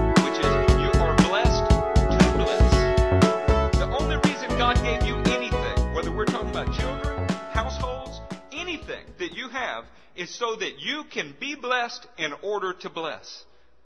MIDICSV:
0, 0, Header, 1, 5, 480
1, 0, Start_track
1, 0, Tempo, 508475
1, 646, Time_signature, 4, 2, 24, 8
1, 10827, End_track
2, 0, Start_track
2, 0, Title_t, "Analog polysynth"
2, 0, Program_c, 0, 90
2, 0, Note_on_c, 0, 61, 81
2, 0, Note_on_c, 0, 64, 74
2, 0, Note_on_c, 0, 66, 74
2, 0, Note_on_c, 0, 69, 76
2, 0, Note_on_c, 0, 76, 85
2, 369, Note_off_c, 0, 61, 0
2, 371, Note_off_c, 0, 64, 0
2, 373, Note_off_c, 0, 66, 0
2, 374, Note_off_c, 0, 69, 0
2, 377, Note_off_c, 0, 76, 0
2, 402, Note_on_c, 0, 61, 79
2, 405, Note_on_c, 0, 66, 67
2, 409, Note_on_c, 0, 68, 68
2, 415, Note_on_c, 0, 69, 71
2, 418, Note_on_c, 0, 76, 86
2, 2526, Note_off_c, 0, 61, 0
2, 2528, Note_off_c, 0, 66, 0
2, 2530, Note_off_c, 0, 68, 0
2, 2532, Note_off_c, 0, 69, 0
2, 2534, Note_off_c, 0, 76, 0
2, 2562, Note_on_c, 0, 61, 80
2, 2567, Note_on_c, 0, 66, 70
2, 2572, Note_on_c, 0, 69, 68
2, 2578, Note_on_c, 0, 76, 90
2, 4210, Note_off_c, 0, 61, 0
2, 4213, Note_off_c, 0, 66, 0
2, 4215, Note_off_c, 0, 69, 0
2, 4218, Note_off_c, 0, 76, 0
2, 4236, Note_on_c, 0, 59, 73
2, 4241, Note_on_c, 0, 66, 69
2, 4247, Note_on_c, 0, 68, 71
2, 4254, Note_on_c, 0, 74, 72
2, 4310, Note_on_c, 0, 75, 89
2, 4311, Note_off_c, 0, 74, 0
2, 6363, Note_off_c, 0, 59, 0
2, 6366, Note_off_c, 0, 66, 0
2, 6369, Note_off_c, 0, 68, 0
2, 6399, Note_on_c, 0, 61, 78
2, 6400, Note_off_c, 0, 75, 0
2, 6404, Note_on_c, 0, 66, 66
2, 6407, Note_on_c, 0, 69, 75
2, 6414, Note_on_c, 0, 76, 87
2, 8048, Note_off_c, 0, 61, 0
2, 8051, Note_off_c, 0, 66, 0
2, 8053, Note_off_c, 0, 69, 0
2, 8056, Note_off_c, 0, 76, 0
2, 8076, Note_on_c, 0, 59, 72
2, 8081, Note_on_c, 0, 66, 70
2, 8087, Note_on_c, 0, 68, 68
2, 8093, Note_on_c, 0, 75, 76
2, 10203, Note_off_c, 0, 59, 0
2, 10206, Note_off_c, 0, 66, 0
2, 10209, Note_off_c, 0, 68, 0
2, 10211, Note_off_c, 0, 75, 0
2, 10827, End_track
3, 0, Start_track
3, 0, Title_t, "Horn section"
3, 0, Program_c, 1, 61
3, 3047, Note_on_c, 1, 69, 89
3, 3049, Note_on_c, 1, 54, 77
3, 3049, Note_on_c, 1, 64, 80
3, 3154, Note_off_c, 1, 69, 0
3, 3155, Note_off_c, 1, 54, 0
3, 3156, Note_off_c, 1, 64, 0
3, 3284, Note_on_c, 1, 69, 105
3, 3286, Note_on_c, 1, 54, 92
3, 3286, Note_on_c, 1, 64, 94
3, 3438, Note_off_c, 1, 69, 0
3, 3439, Note_off_c, 1, 54, 0
3, 3439, Note_off_c, 1, 64, 0
3, 4967, Note_on_c, 1, 56, 87
3, 4968, Note_on_c, 1, 71, 91
3, 4969, Note_on_c, 1, 66, 74
3, 5075, Note_off_c, 1, 56, 0
3, 5075, Note_off_c, 1, 71, 0
3, 5076, Note_off_c, 1, 66, 0
3, 5207, Note_on_c, 1, 66, 91
3, 5208, Note_on_c, 1, 56, 94
3, 5208, Note_on_c, 1, 71, 102
3, 5360, Note_off_c, 1, 56, 0
3, 5360, Note_off_c, 1, 66, 0
3, 5360, Note_off_c, 1, 71, 0
3, 10827, End_track
4, 0, Start_track
4, 0, Title_t, "Analog synth bass"
4, 0, Program_c, 2, 38
4, 0, Note_on_c, 2, 33, 86
4, 105, Note_off_c, 2, 33, 0
4, 407, Note_on_c, 2, 30, 110
4, 587, Note_off_c, 2, 30, 0
4, 645, Note_on_c, 2, 30, 116
4, 826, Note_off_c, 2, 30, 0
4, 887, Note_on_c, 2, 30, 97
4, 1163, Note_off_c, 2, 30, 0
4, 1368, Note_on_c, 2, 28, 92
4, 1548, Note_off_c, 2, 28, 0
4, 1609, Note_on_c, 2, 33, 90
4, 1704, Note_off_c, 2, 33, 0
4, 1849, Note_on_c, 2, 30, 93
4, 1943, Note_off_c, 2, 30, 0
4, 1977, Note_on_c, 2, 33, 91
4, 2061, Note_off_c, 2, 33, 0
4, 2091, Note_on_c, 2, 35, 90
4, 2185, Note_off_c, 2, 35, 0
4, 2216, Note_on_c, 2, 33, 97
4, 2300, Note_off_c, 2, 33, 0
4, 2456, Note_on_c, 2, 35, 98
4, 2540, Note_off_c, 2, 35, 0
4, 2568, Note_on_c, 2, 30, 106
4, 2748, Note_off_c, 2, 30, 0
4, 2941, Note_on_c, 2, 42, 106
4, 3023, Note_off_c, 2, 42, 0
4, 3288, Note_on_c, 2, 37, 95
4, 3468, Note_off_c, 2, 37, 0
4, 3526, Note_on_c, 2, 30, 93
4, 3707, Note_off_c, 2, 30, 0
4, 3771, Note_on_c, 2, 33, 92
4, 3950, Note_off_c, 2, 33, 0
4, 4245, Note_on_c, 2, 32, 100
4, 4426, Note_off_c, 2, 32, 0
4, 4488, Note_on_c, 2, 32, 100
4, 4668, Note_off_c, 2, 32, 0
4, 4728, Note_on_c, 2, 32, 102
4, 5004, Note_off_c, 2, 32, 0
4, 5206, Note_on_c, 2, 30, 90
4, 5387, Note_off_c, 2, 30, 0
4, 5446, Note_on_c, 2, 35, 94
4, 5627, Note_off_c, 2, 35, 0
4, 5688, Note_on_c, 2, 32, 90
4, 5868, Note_off_c, 2, 32, 0
4, 6057, Note_on_c, 2, 35, 92
4, 6141, Note_off_c, 2, 35, 0
4, 6169, Note_on_c, 2, 28, 98
4, 6264, Note_off_c, 2, 28, 0
4, 6295, Note_on_c, 2, 29, 96
4, 6379, Note_off_c, 2, 29, 0
4, 6408, Note_on_c, 2, 30, 108
4, 6588, Note_off_c, 2, 30, 0
4, 6775, Note_on_c, 2, 42, 114
4, 6859, Note_off_c, 2, 42, 0
4, 7126, Note_on_c, 2, 37, 89
4, 7365, Note_on_c, 2, 30, 103
4, 7380, Note_off_c, 2, 37, 0
4, 7547, Note_off_c, 2, 30, 0
4, 7609, Note_on_c, 2, 33, 90
4, 7789, Note_off_c, 2, 33, 0
4, 8089, Note_on_c, 2, 32, 99
4, 8269, Note_off_c, 2, 32, 0
4, 8326, Note_on_c, 2, 32, 108
4, 8507, Note_off_c, 2, 32, 0
4, 8567, Note_on_c, 2, 32, 97
4, 8843, Note_off_c, 2, 32, 0
4, 9044, Note_on_c, 2, 30, 84
4, 9225, Note_off_c, 2, 30, 0
4, 9284, Note_on_c, 2, 35, 93
4, 9465, Note_off_c, 2, 35, 0
4, 9529, Note_on_c, 2, 32, 84
4, 9709, Note_off_c, 2, 32, 0
4, 9896, Note_on_c, 2, 35, 97
4, 9980, Note_off_c, 2, 35, 0
4, 10010, Note_on_c, 2, 30, 92
4, 10104, Note_off_c, 2, 30, 0
4, 10135, Note_on_c, 2, 31, 91
4, 10219, Note_off_c, 2, 31, 0
4, 10827, End_track
5, 0, Start_track
5, 0, Title_t, "Drums"
5, 160, Note_on_c, 9, 38, 124
5, 160, Note_on_c, 9, 39, 100
5, 165, Note_on_c, 9, 42, 87
5, 254, Note_off_c, 9, 39, 0
5, 255, Note_off_c, 9, 38, 0
5, 259, Note_off_c, 9, 42, 0
5, 402, Note_on_c, 9, 42, 79
5, 496, Note_off_c, 9, 42, 0
5, 645, Note_on_c, 9, 42, 113
5, 646, Note_on_c, 9, 36, 119
5, 739, Note_off_c, 9, 42, 0
5, 740, Note_off_c, 9, 36, 0
5, 881, Note_on_c, 9, 42, 65
5, 887, Note_on_c, 9, 36, 92
5, 975, Note_off_c, 9, 42, 0
5, 982, Note_off_c, 9, 36, 0
5, 1121, Note_on_c, 9, 42, 85
5, 1122, Note_on_c, 9, 39, 86
5, 1123, Note_on_c, 9, 38, 122
5, 1215, Note_off_c, 9, 42, 0
5, 1216, Note_off_c, 9, 39, 0
5, 1217, Note_off_c, 9, 38, 0
5, 1368, Note_on_c, 9, 36, 91
5, 1369, Note_on_c, 9, 42, 77
5, 1462, Note_off_c, 9, 36, 0
5, 1463, Note_off_c, 9, 42, 0
5, 1605, Note_on_c, 9, 42, 95
5, 1608, Note_on_c, 9, 36, 122
5, 1700, Note_off_c, 9, 42, 0
5, 1703, Note_off_c, 9, 36, 0
5, 1848, Note_on_c, 9, 42, 76
5, 1850, Note_on_c, 9, 36, 111
5, 1942, Note_off_c, 9, 42, 0
5, 1944, Note_off_c, 9, 36, 0
5, 2082, Note_on_c, 9, 39, 93
5, 2083, Note_on_c, 9, 38, 127
5, 2087, Note_on_c, 9, 42, 83
5, 2176, Note_off_c, 9, 39, 0
5, 2177, Note_off_c, 9, 38, 0
5, 2181, Note_off_c, 9, 42, 0
5, 2325, Note_on_c, 9, 46, 74
5, 2420, Note_off_c, 9, 46, 0
5, 2456, Note_on_c, 9, 36, 93
5, 2551, Note_off_c, 9, 36, 0
5, 2569, Note_on_c, 9, 36, 118
5, 2569, Note_on_c, 9, 42, 102
5, 2664, Note_off_c, 9, 36, 0
5, 2664, Note_off_c, 9, 42, 0
5, 2807, Note_on_c, 9, 42, 66
5, 2810, Note_on_c, 9, 36, 99
5, 2902, Note_off_c, 9, 42, 0
5, 2904, Note_off_c, 9, 36, 0
5, 3042, Note_on_c, 9, 42, 83
5, 3043, Note_on_c, 9, 39, 89
5, 3044, Note_on_c, 9, 38, 108
5, 3136, Note_off_c, 9, 42, 0
5, 3138, Note_off_c, 9, 39, 0
5, 3139, Note_off_c, 9, 38, 0
5, 3288, Note_on_c, 9, 36, 92
5, 3290, Note_on_c, 9, 42, 71
5, 3382, Note_off_c, 9, 36, 0
5, 3384, Note_off_c, 9, 42, 0
5, 3521, Note_on_c, 9, 42, 99
5, 3526, Note_on_c, 9, 36, 114
5, 3616, Note_off_c, 9, 42, 0
5, 3620, Note_off_c, 9, 36, 0
5, 3768, Note_on_c, 9, 42, 72
5, 3862, Note_off_c, 9, 42, 0
5, 4004, Note_on_c, 9, 39, 93
5, 4005, Note_on_c, 9, 38, 113
5, 4010, Note_on_c, 9, 42, 85
5, 4099, Note_off_c, 9, 39, 0
5, 4100, Note_off_c, 9, 38, 0
5, 4104, Note_off_c, 9, 42, 0
5, 4247, Note_on_c, 9, 42, 80
5, 4341, Note_off_c, 9, 42, 0
5, 4489, Note_on_c, 9, 36, 124
5, 4491, Note_on_c, 9, 42, 100
5, 4583, Note_off_c, 9, 36, 0
5, 4585, Note_off_c, 9, 42, 0
5, 4727, Note_on_c, 9, 42, 62
5, 4729, Note_on_c, 9, 36, 89
5, 4821, Note_off_c, 9, 42, 0
5, 4824, Note_off_c, 9, 36, 0
5, 4962, Note_on_c, 9, 42, 86
5, 4964, Note_on_c, 9, 39, 88
5, 4965, Note_on_c, 9, 38, 108
5, 5057, Note_off_c, 9, 42, 0
5, 5058, Note_off_c, 9, 39, 0
5, 5059, Note_off_c, 9, 38, 0
5, 5207, Note_on_c, 9, 36, 85
5, 5208, Note_on_c, 9, 42, 70
5, 5301, Note_off_c, 9, 36, 0
5, 5302, Note_off_c, 9, 42, 0
5, 5444, Note_on_c, 9, 42, 97
5, 5447, Note_on_c, 9, 36, 113
5, 5539, Note_off_c, 9, 42, 0
5, 5541, Note_off_c, 9, 36, 0
5, 5690, Note_on_c, 9, 42, 69
5, 5785, Note_off_c, 9, 42, 0
5, 5928, Note_on_c, 9, 39, 90
5, 5929, Note_on_c, 9, 38, 120
5, 5934, Note_on_c, 9, 42, 83
5, 6023, Note_off_c, 9, 39, 0
5, 6024, Note_off_c, 9, 38, 0
5, 6028, Note_off_c, 9, 42, 0
5, 6168, Note_on_c, 9, 42, 78
5, 6263, Note_off_c, 9, 42, 0
5, 6296, Note_on_c, 9, 36, 95
5, 6391, Note_off_c, 9, 36, 0
5, 6408, Note_on_c, 9, 36, 116
5, 6410, Note_on_c, 9, 42, 103
5, 6503, Note_off_c, 9, 36, 0
5, 6505, Note_off_c, 9, 42, 0
5, 6645, Note_on_c, 9, 42, 62
5, 6648, Note_on_c, 9, 36, 93
5, 6739, Note_off_c, 9, 42, 0
5, 6743, Note_off_c, 9, 36, 0
5, 6883, Note_on_c, 9, 42, 77
5, 6884, Note_on_c, 9, 39, 88
5, 6886, Note_on_c, 9, 38, 113
5, 6978, Note_off_c, 9, 42, 0
5, 6979, Note_off_c, 9, 39, 0
5, 6980, Note_off_c, 9, 38, 0
5, 7127, Note_on_c, 9, 36, 89
5, 7128, Note_on_c, 9, 42, 68
5, 7221, Note_off_c, 9, 36, 0
5, 7223, Note_off_c, 9, 42, 0
5, 7362, Note_on_c, 9, 42, 91
5, 7366, Note_on_c, 9, 36, 123
5, 7456, Note_off_c, 9, 42, 0
5, 7460, Note_off_c, 9, 36, 0
5, 7608, Note_on_c, 9, 42, 67
5, 7702, Note_off_c, 9, 42, 0
5, 7846, Note_on_c, 9, 39, 91
5, 7847, Note_on_c, 9, 38, 119
5, 7851, Note_on_c, 9, 42, 78
5, 7941, Note_off_c, 9, 39, 0
5, 7942, Note_off_c, 9, 38, 0
5, 7946, Note_off_c, 9, 42, 0
5, 8087, Note_on_c, 9, 42, 74
5, 8181, Note_off_c, 9, 42, 0
5, 8327, Note_on_c, 9, 36, 115
5, 8327, Note_on_c, 9, 42, 102
5, 8421, Note_off_c, 9, 36, 0
5, 8422, Note_off_c, 9, 42, 0
5, 8564, Note_on_c, 9, 42, 62
5, 8568, Note_on_c, 9, 36, 89
5, 8658, Note_off_c, 9, 42, 0
5, 8662, Note_off_c, 9, 36, 0
5, 8799, Note_on_c, 9, 42, 84
5, 8800, Note_on_c, 9, 39, 88
5, 8801, Note_on_c, 9, 38, 104
5, 8894, Note_off_c, 9, 42, 0
5, 8895, Note_off_c, 9, 39, 0
5, 8896, Note_off_c, 9, 38, 0
5, 9045, Note_on_c, 9, 36, 81
5, 9046, Note_on_c, 9, 42, 70
5, 9139, Note_off_c, 9, 36, 0
5, 9140, Note_off_c, 9, 42, 0
5, 9285, Note_on_c, 9, 36, 105
5, 9285, Note_on_c, 9, 38, 58
5, 9379, Note_off_c, 9, 36, 0
5, 9380, Note_off_c, 9, 38, 0
5, 9415, Note_on_c, 9, 38, 55
5, 9509, Note_off_c, 9, 38, 0
5, 9653, Note_on_c, 9, 38, 70
5, 9747, Note_off_c, 9, 38, 0
5, 9764, Note_on_c, 9, 38, 82
5, 9858, Note_off_c, 9, 38, 0
5, 10006, Note_on_c, 9, 38, 96
5, 10100, Note_off_c, 9, 38, 0
5, 10130, Note_on_c, 9, 38, 90
5, 10224, Note_off_c, 9, 38, 0
5, 10827, End_track
0, 0, End_of_file